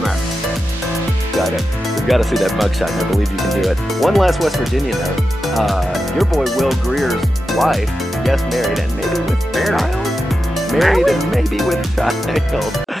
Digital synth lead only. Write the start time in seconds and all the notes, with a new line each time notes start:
0.05 E5
0.44 D5
0.82 C5
1.08 A4
1.34 C5
1.59 C5
1.85 E5
2.36 D5
2.62 C5
3.00 A4
3.38 C5
3.90 A4
4.15 E5
4.54 D5
4.92 B4
5.18 A4
5.44 B4
5.69 B4
5.95 E5
6.46 D5
6.72 C5
7.10 A4
7.49 C5
8.00 A4
8.26 E5
8.64 D5
9.03 C5
9.28 A4
9.54 C5
9.80 C5
10.05 E5
10.56 D5
10.82 C5
11.20 A4
11.59 C5
12.10 A4
12.36 E5
12.74 D5